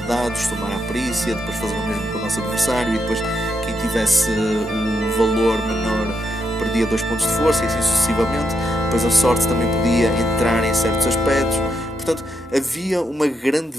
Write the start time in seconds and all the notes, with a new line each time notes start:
0.02 A1 A2 F5
0.15 A5
0.29 D5
0.42 A5
0.56 A3 B5
0.68 A5
0.82 D5
0.95 A5
1.08 F3 F5
1.21 A5
1.33 D5
1.46 A5
1.60 A3 B5
1.73 A5
1.86 D5
1.99 A5
2.12 A1 A2 E5
2.25 A5
2.39 C5
2.51 A5
2.66 A3 B5
2.79 A5
2.93 C5
3.07 A5
3.20 E3 E5
3.35 A5
3.48 C5
3.63 A5
3.77 A3 B5
3.91 A5
4.07 C5
4.22 A5
4.37 A1 A2 F5
4.52 A5
4.68 D5
4.85 A5
5.01 A3 B5
5.17 A5
5.33 D5
5.50 A5
5.68 F3 F5
5.87 A5
6.05 D5
6.23 A5
6.41 A3 B5
6.61 A5
6.80 D5
7.01 A5
7.21 A1 E2 E3 A3 C4 E4